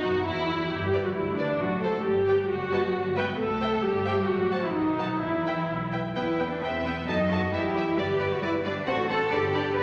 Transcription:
0.02 double bass section F#2, cello section F#3, viola section F#4, violin section F#4
0.25 double bass section E2, cello section E3, viola section E4, violin section E4
0.70 double bass section G1, cello section G3, viola section G4
0.93 violin section B4 D5
1.04 cello section F#3, viola section F#4
1.15 double bass section D2, cello section E3, viola section E4
1.37 cello section D3, viola section D4, violin section B4 D5
1.60 double bass section A1, cello section F#3, viola section F#4
1.83 cello section A3, viola section A4, violin section A4 C5
2.05 double bass section G1, cello section G3, viola section G4
2.27 violin section B4 D5 G5
2.50 double bass section F#1, cello section F#3, viola section F#4
2.72 violin section B4 D#5 A5
2.94 double bass section G1
3.16 cello section B3, violin section B4 E5 G5, viola section B4
3.39 double bass section C2, cello section A3, viola section A4
3.61 violin section C5 E5 G5
3.84 double bass section G1, cello section G3, viola section G4
4.07 violin section C5 E5 G5
4.29 double bass section A1, cello section F#3, viola section F#4
4.52 violin section C5 F#5 A5
4.64 cello section E3, viola section E4
4.75 double bass section B1, cello section D#3, viola section D#4
4.99 violin section B4 F#5 A5
5.21 double bass section E2, cello section E3, viola section E4
5.46 violin section B4 E5 G5
5.69 double bass section B1
5.92 violin section B4 E5 G5
6.16 double bass section E2, viola section B3 B4, cello section E4, violin section B4 G5
6.39 viola section B3 B4, violin section G5
6.52 cello section D4
6.62 double bass section E2, viola section B3 B4, cello section C4, violin section E5 G5
6.85 viola section B3 B4, cello section B3, violin section G5
7.07 double bass section F#2, viola section F#3 A4, cello section D#4, violin section D#5 A5
7.30 viola section F#3 A4, cello section F#4, violin section A5
7.52 double bass section E2, viola section G3 B4, cello section E4, violin section G4 E5
7.75 viola section G3 B4, violin section E5
7.96 double bass section G1, viola section G3 B4, cello section G4, violin section B4 D5
8.20 viola section G3 B4, violin section D5
8.33 cello section F#4
8.42 double bass section G1, viola section G3 B4, cello section E4, violin section B4 D5
8.65 viola section G3 B4, cello section D4, violin section D5
8.86 double bass section A1, viola section C4 C5, cello section F#4, violin section A4 F#5
9.09 viola section C4 C5, cello section A4, violin section F#5
9.31 double bass section G1, viola section D4 B4, cello section G4, violin section D5
9.54 viola section D4 B4, violin section D5
9.75 double bass section G1, viola section D4 B4, cello section B4, violin section D5

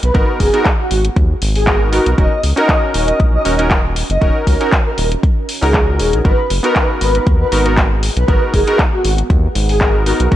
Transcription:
Already playing: ambient pad B3 G#4 F#5 A#5
0.03 analog synth bass B1, soft synth lead B4, closed hi-hat
0.14 analog synth bass G#1, synth keys B3 D#4 F#4 A#4, kick, closed hi-hat
0.40 analog synth bass F#1, soft synth lead G#4, kick, open hi-hat
0.53 synth keys B3 D#4 F#4 A#4, closed hi-hat
0.65 kick, clap, closed hi-hat
0.80 soft synth lead F#4
0.91 analog synth bass G#1, open hi-hat
1.05 closed hi-hat
1.16 analog synth bass D#2, kick, closed hi-hat
1.42 analog synth bass G#1, open hi-hat
1.55 soft synth lead G#4, open hi-hat
1.67 synth keys B3 D#4 F#4 A#4, kick, clap
1.92 synth keys B3 D#4 F#4 A#4, soft synth lead F#4, open hi-hat
2.06 analog synth bass B1, closed hi-hat
2.17 analog synth bass D#1, synth keys C#4 D#4 F#4 A#4, ambient pad C#4, soft synth lead D#5, kick, closed hi-hat
2.43 analog synth bass C#2, open hi-hat
2.48 ambient pad F#4
2.56 synth keys C#4 D#4 F#4 A#4, ambient pad D#5, soft synth lead D#5, closed hi-hat
2.69 kick, clap, closed hi-hat
2.94 analog synth bass D#1, soft synth lead D#5, open hi-hat
3.08 closed hi-hat
3.20 analog synth bass A#1, kick, closed hi-hat
3.34 soft synth lead D#5
3.45 analog synth bass D#1, synth keys C#4 D#4 F#4 A#4, open hi-hat
3.58 synth keys C#4 D#4 F#4 A#4, closed hi-hat
3.71 kick, clap, closed hi-hat
3.96 open hi-hat
4.10 analog synth bass F#1, soft synth lead D#5, closed hi-hat
4.21 analog synth bass D#1, synth keys C#4 D#4 F#4 A#4, kick, closed hi-hat
4.47 analog synth bass C#2, soft synth lead A#4, kick, open hi-hat
4.60 synth keys C#4 D#4 F#4 A#4, closed hi-hat
4.72 kick, clap, closed hi-hat
4.86 soft synth lead A#4
4.98 analog synth bass D#1, open hi-hat
5.12 closed hi-hat
5.23 kick, closed hi-hat
5.49 open hi-hat
5.61 analog synth bass C#2, synth keys C#4 D#4 F#4 A#4, soft synth lead G#4, open hi-hat
5.74 kick, clap, closed hi-hat
5.99 analog synth bass D#1, soft synth lead G#4, open hi-hat
6.13 analog synth bass A#1, closed hi-hat
6.24 analog synth bass G#1, synth keys B3 D#4 F#4 A#4, ambient pad B3, soft synth lead B4, kick, closed hi-hat
6.50 analog synth bass F#1, open hi-hat
6.58 ambient pad G#4
6.63 synth keys B3 D#4 F#4 A#4, soft synth lead B4, closed hi-hat
6.76 kick, clap, closed hi-hat
6.88 ambient pad F#5
7.01 analog synth bass G#1, soft synth lead B4, open hi-hat
7.15 closed hi-hat
7.27 analog synth bass D#2, kick, closed hi-hat
7.40 soft synth lead B4
7.51 analog synth bass G#1, synth keys B3 D#4 F#4 A#4, open hi-hat
7.65 synth keys B3 D#4 F#4 A#4, closed hi-hat
7.77 kick, clap, closed hi-hat
8.03 open hi-hat
8.17 analog synth bass B1, soft synth lead B4, closed hi-hat
8.28 analog synth bass G#1, synth keys B3 D#4 F#4 A#4, kick, closed hi-hat
8.54 analog synth bass F#1, soft synth lead G#4, kick, open hi-hat
8.67 synth keys B3 D#4 F#4 A#4, closed hi-hat
8.79 kick, clap, closed hi-hat
8.93 soft synth lead F#4
9.04 analog synth bass G#1, open hi-hat
9.18 closed hi-hat
9.30 analog synth bass D#2, kick, closed hi-hat
9.55 analog synth bass G#1, open hi-hat
9.69 soft synth lead G#4, open hi-hat
9.80 synth keys B3 D#4 F#4 A#4, kick, clap, closed hi-hat
10.06 synth keys B3 D#4 F#4 A#4, soft synth lead F#4, open hi-hat
10.20 analog synth bass B1, closed hi-hat
10.31 analog synth bass D#1, synth keys C#4 D#4 F#4 A#4, soft synth lead D#5, kick, closed hi-hat

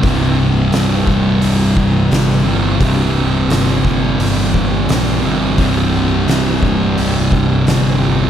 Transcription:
0.02 picked electric bass C1, distorted electric guitar C2 G2 C3, kick, open hi-hat
0.72 picked electric bass C1, snare, open hi-hat
1.07 kick
1.42 picked electric bass C1, open hi-hat
1.77 kick
2.11 picked electric bass G1, snare, open hi-hat
2.44 distorted electric guitar C2 G2 C3
2.79 picked electric bass C1, distorted electric guitar C2 G2, kick, open hi-hat
2.83 distorted electric guitar C3
3.50 picked electric bass G1, snare, open hi-hat
3.85 kick
4.20 picked electric bass G1, open hi-hat
4.54 kick
4.89 picked electric bass A#1, snare, open hi-hat
5.22 picked electric bass G1, distorted electric guitar C2 G2 C3
5.56 picked electric bass C1, distorted electric guitar C2 G2 C3, kick, open hi-hat
6.28 picked electric bass C1, snare, open hi-hat
6.63 kick
6.97 picked electric bass C1, open hi-hat
7.32 kick
7.66 picked electric bass G1, snare, open hi-hat
8.00 distorted electric guitar C2 G2 C3

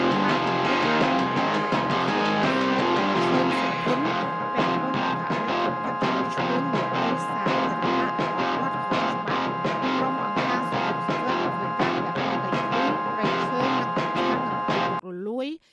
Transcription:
Already playing: picked electric bass F1, distorted electric guitar F2 C3 F3, transistor combo organ G#4 C5 F5
0.11 picked electric bass G1, distorted electric guitar G2 D3 G3, kick, ride
0.29 picked electric bass F1, distorted electric guitar F2 C3 F3, snare, ride
0.47 ride
0.64 picked electric bass F1, distorted electric guitar F2 C3 F3, kick, crash
0.82 picked electric bass D#2, distorted electric guitar D#3 A#3 D#4, kick, ride
1.00 picked electric bass F1, distorted electric guitar F2 C3 F3, snare, ride
1.18 picked electric bass F1, distorted electric guitar F2 C3, ride
1.36 picked electric bass G#1, distorted electric guitar G#2 D#3 G#3, kick, ride
1.54 muted picked electric bass stroke, muted distorted electric guitar stroke, ride
1.72 picked electric bass F1, distorted electric guitar F2 C3, snare, ride
1.90 picked electric bass F1, distorted electric guitar F2 C3 F3, kick, ride
2.08 picked electric bass G#1, distorted electric guitar G#2 D#3 G#3, transistor combo organ G#4 D#5 G#5, kick, ride
2.25 ride
2.43 picked electric bass C2, distorted electric guitar C3 G3 C4, transistor combo organ G4 C5 G5, snare, ride
2.61 ride
2.79 picked electric bass F1, distorted electric guitar F2 C3 F3, transistor combo organ G#4 C5 F5, kick, ride
2.96 picked electric bass G1, distorted electric guitar G2 D3 G3, kick, ride
3.14 picked electric bass F1, distorted electric guitar F2 C3 F3, snare
3.32 snare
3.49 picked electric bass F1, distorted electric guitar F2 C3 F3, transistor combo organ G#4 C5 F5, kick, floor tom, crash
3.67 picked electric bass C2, floor tom
3.85 picked electric bass C2, snare, floor tom
4.04 distorted electric guitar F2 C3 F3, floor tom
4.22 picked electric bass G#1, floor tom
4.40 floor tom
4.57 picked electric bass C2, distorted electric guitar F2 C3 F3, snare, floor tom
4.76 picked electric bass D#2, floor tom
4.94 picked electric bass C2, distorted electric guitar F2 C3 F3, kick, floor tom
5.12 floor tom
5.30 picked electric bass G#1, snare, floor tom
5.48 distorted electric guitar F2 C3 F3, floor tom
5.66 picked electric bass F1, floor tom
5.84 floor tom
6.01 picked electric bass A#1, distorted electric guitar F2 C3 F3, snare, floor tom
6.19 floor tom
6.34 picked electric bass F1, transistor combo organ G#4 C5 F5, floor tom
6.38 distorted electric guitar F2 C3 F3, kick
6.55 picked electric bass C2, floor tom
6.73 picked electric bass C2, snare, floor tom
6.92 distorted electric guitar F2 C3 F3, floor tom
7.10 picked electric bass G#1, floor tom
7.28 floor tom
7.46 picked electric bass C2, distorted electric guitar F2 C3 F3, snare, floor tom
7.63 picked electric bass D#2, floor tom
7.82 picked electric bass C2, distorted electric guitar F2 C3 F3, kick, floor tom
8.01 floor tom
8.18 picked electric bass G#1, snare, floor tom
8.38 distorted electric guitar F2 C3 F3, floor tom
8.56 picked electric bass F1, floor tom
8.74 floor tom
8.91 picked electric bass A#1, distorted electric guitar F2 C3 F3, snare, floor tom
9.10 floor tom
9.28 picked electric bass F1, distorted electric guitar F2 C3 F3, transistor combo organ G#4 C5 F5, kick, floor tom
9.46 picked electric bass C2, floor tom
9.64 picked electric bass C2, snare, floor tom
9.82 distorted electric guitar F2 C3 F3, floor tom
10.00 picked electric bass G#1, floor tom
10.18 floor tom
10.36 picked electric bass C2, distorted electric guitar F2 C3 F3, snare, floor tom
10.55 picked electric bass D#2, floor tom
10.72 picked electric bass C2, distorted electric guitar F2 C3 F3, kick, floor tom
10.91 floor tom
11.08 picked electric bass G#1, snare, floor tom
11.27 distorted electric guitar F2 C3 F3, floor tom
11.44 picked electric bass F1, floor tom
11.63 floor tom
11.79 picked electric bass A#1, distorted electric guitar F2 C3 F3, snare, floor tom
11.98 floor tom
12.15 picked electric bass F1, distorted electric guitar F2 C3 F3, transistor combo organ G#4, kick, floor tom
12.19 transistor combo organ C5 F5
12.34 picked electric bass C2, floor tom
12.52 picked electric bass C2, snare, floor tom
12.70 distorted electric guitar F2 C3 F3, floor tom
12.88 picked electric bass G#1, floor tom
13.06 floor tom
13.23 picked electric bass C2, distorted electric guitar F2 C3, snare, floor tom
13.28 distorted electric guitar F3
13.42 picked electric bass D#2, floor tom
13.60 picked electric bass C2, distorted electric guitar F2 C3 F3, kick, floor tom
13.78 floor tom
13.96 picked electric bass G#1, snare, floor tom
14.15 distorted electric guitar F2 C3 F3, floor tom
14.33 picked electric bass F1, floor tom
14.51 floor tom
14.68 picked electric bass A#1, distorted electric guitar F2 C3 F3, snare, floor tom
14.85 floor tom

